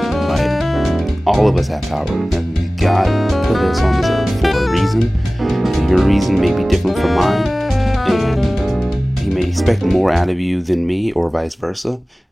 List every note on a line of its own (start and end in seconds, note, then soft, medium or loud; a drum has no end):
0.00 0.10 D#2 medium
0.00 0.14 A#3 medium
0.00 0.10 D#4 medium
0.00 0.10 F#4 medium
0.00 snare soft
0.00 ride soft
0.11 0.35 E2 medium
0.11 0.24 G#3 soft
0.11 0.25 B3 soft
0.11 0.25 C#4 soft
0.11 0.36 C#4 medium
0.11 0.25 D4 soft
0.11 0.25 F#4 medium
0.11 kick soft
0.11 ride medium
0.20 snare soft
0.28 snare soft
0.36 0.59 B1 medium
0.36 0.63 D4 medium
0.36 kick soft
0.36 hi-hat pedal medium
0.36 ride medium
0.50 ride soft
0.60 0.84 C#2 medium
0.60 1.00 E4 medium
0.60 kick soft
0.60 ride medium
0.73 1.06 G#3 medium
0.73 1.07 B3 medium
0.73 1.07 C#4 medium
0.73 1.07 D4 medium
0.73 1.07 F#4 medium
0.84 1.07 E2 medium
0.84 kick soft
0.84 hi-hat pedal soft
0.84 ride medium
0.99 ride soft
1.08 1.32 D#2 medium
1.08 kick soft
1.08 ride soft
1.33 1.57 C2 medium
1.33 1.47 F3 medium
1.33 1.47 A#3 medium
1.33 1.47 D4 medium
1.33 1.47 D#4 medium
1.33 1.48 G4 medium
1.33 kick soft
1.33 hi-hat pedal soft
1.33 ride medium
1.57 1.82 D2 medium
1.57 kick soft
1.57 ride medium
1.82 2.06 D#2 medium
1.82 kick soft
1.82 hi-hat pedal medium
1.82 ride medium
1.96 ride soft
2.07 2.30 F#2 medium
2.07 2.20 F#3 medium
2.07 2.20 A3 medium
2.07 2.21 C#4 medium
2.07 2.21 E4 medium
2.07 2.21 G#4 medium
2.07 kick soft
2.07 ride medium
2.31 2.55 E2 medium
2.31 kick soft
2.31 hi-hat pedal medium
2.31 ride medium
2.56 2.79 F2 medium
2.56 kick soft
2.56 ride medium
2.80 3.04 G2 medium
2.80 2.94 A3 medium
2.80 2.94 C4 medium
2.80 2.94 D4 medium
2.80 2.94 D#4 medium
2.80 3.05 F4 medium
2.80 2.95 G4 medium
2.80 kick soft
2.80 hi-hat pedal soft
2.80 ride medium
2.95 ride soft
3.04 3.28 G#2 medium
3.04 3.41 G#3 medium
3.04 3.41 B3 medium
3.04 3.41 C#4 medium
3.04 3.29 D#4 medium
3.04 3.41 E4 medium
3.04 3.41 F#4 medium
3.04 kick soft
3.04 ride medium
3.29 3.53 E2 medium
3.29 3.53 C#4 medium
3.29 kick soft
3.29 hi-hat pedal medium
3.29 ride medium
3.43 3.76 G#3 medium
3.43 3.76 B3 medium
3.43 3.76 C#4 medium
3.43 3.76 E4 medium
3.43 3.77 F#4 medium
3.43 kick soft
3.43 ride medium
3.54 3.77 D#2 medium
3.54 3.80 B3 medium
3.54 kick soft
3.77 4.02 C#2 medium
3.77 4.02 F#4 medium
3.77 kick soft
3.77 hi-hat pedal medium
3.77 ride medium
3.92 snare soft
4.01 4.26 A1 medium
4.01 4.38 A3 medium
4.01 4.38 B3 soft
4.01 4.38 C#4 medium
4.01 4.25 E4 medium
4.01 4.39 E4 medium
4.01 4.39 G4 medium
4.01 kick soft
4.01 ride medium
4.26 4.40 G1 medium
4.26 kick soft
4.26 snare soft
4.26 hi-hat pedal medium
4.26 ride medium
4.41 4.48 G4 medium
4.41 muted upright bass stroke soft
4.41 kick medium
4.41 ride soft
4.51 4.75 B1 medium
4.51 4.68 B4 medium
4.51 kick soft
4.51 ride medium
4.67 4.91 A4 medium
4.76 5.00 A1 medium
4.76 kick soft
4.76 hi-hat pedal medium
4.76 ride medium
4.91 ride soft
5.00 5.24 G#1 medium
5.00 kick soft
5.00 ride medium
5.15 kick medium
5.25 5.48 A#1 medium
5.25 kick soft
5.25 hi-hat pedal medium
5.25 ride medium
5.39 5.61 A#3 medium
5.39 5.61 B3 medium
5.39 5.62 D#4 medium
5.39 5.63 F#4 medium
5.39 5.63 G#4 medium
5.49 5.73 B1 medium
5.49 kick soft
5.49 ride medium
5.63 5.96 A#3 medium
5.63 5.96 B3 medium
5.63 5.96 D#4 medium
5.63 5.97 F#4 medium
5.63 5.97 G#4 medium
5.63 snare soft
5.73 5.97 C#2 medium
5.73 kick soft
5.73 hi-hat pedal medium
5.73 ride medium
5.88 ride soft
5.97 6.11 C2 medium
5.97 6.34 A#3 medium
5.97 6.34 C4 medium
5.97 6.35 D4 medium
5.97 6.35 E4 medium
5.97 6.35 G4 medium
5.97 kick soft
5.97 snare soft
5.97 ride medium
6.12 kick soft
6.22 6.31 B1 medium
6.22 kick soft
6.22 hi-hat pedal medium
6.22 ride medium
6.31 6.38 A#1 medium
6.37 6.46 G1 medium
6.37 6.70 G#3 medium
6.37 6.70 C4 medium
6.37 6.70 D4 medium
6.37 6.70 F4 medium
6.37 6.70 G#4 medium
6.37 ride soft
6.46 6.60 A#1 medium
6.46 kick soft
6.46 ride medium
6.61 muted upright bass stroke soft
6.71 6.95 F2 medium
6.71 kick soft
6.71 hi-hat pedal medium
6.71 ride medium
6.87 6.97 G3 medium
6.87 ride soft
6.95 7.20 D#2 medium
6.95 7.32 A#3 medium
6.95 7.20 A#3 medium
6.95 7.32 D4 medium
6.95 7.33 F4 medium
6.95 7.33 G4 medium
6.95 kick soft
6.95 ride soft
7.21 7.44 B1 medium
7.21 7.47 D#4 medium
7.21 kick soft
7.21 hi-hat pedal soft
7.21 ride medium
7.45 7.69 A#1 medium
7.45 7.71 D4 medium
7.45 kick soft
7.45 ride medium
7.60 ride soft
7.69 7.93 G1 medium
7.69 7.98 C4 medium
7.69 kick soft
7.69 hi-hat pedal medium
7.69 ride medium
7.78 snare soft
7.86 snare soft
7.94 8.18 D2 medium
7.94 8.13 B3 medium
7.94 kick soft
7.94 ride medium
8.08 8.35 A3 medium
8.08 snare medium
8.08 ride medium
8.18 8.42 C2 medium
8.18 hi-hat pedal medium
8.33 8.80 G3 medium
8.33 ride soft
8.42 8.67 G1 medium
8.42 kick soft
8.42 snare soft
8.42 ride medium
8.57 8.90 B3 medium
8.57 8.91 D4 medium
8.57 8.91 F4 soft
8.57 8.91 G#4 medium
8.57 kick soft
8.57 ride medium
8.67 8.91 B1 medium
8.67 kick soft
8.67 hi-hat pedal medium
8.82 ride soft
8.92 9.16 C2 medium
8.92 kick soft
8.92 ride soft
9.16 9.40 D#2 medium
9.16 kick soft
9.16 hi-hat pedal medium
9.16 ride medium
9.31 ride soft
9.41 9.65 F2 medium
9.41 kick soft
9.41 ride medium
9.56 9.65 A#3 medium
9.56 9.66 D4 medium
9.56 9.65 D#4 medium
9.56 9.66 G4 medium
9.65 9.89 G2 medium
9.65 kick soft
9.65 hi-hat pedal soft
9.65 ride medium
9.80 9.89 B3 medium
9.80 9.90 C4 medium
9.80 9.90 E4 medium
9.80 9.90 A4 medium
9.80 ride soft
9.90 10.04 A2 medium
9.90 kick soft
9.90 ride medium
10.05 muted upright bass stroke soft
10.14 10.26 E2 medium
10.14 hi-hat pedal medium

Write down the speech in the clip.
right? All of us have power. And God put us on this earth for a reason. Your reason may be different from mine. And he may expect more out of you than me or vice versa.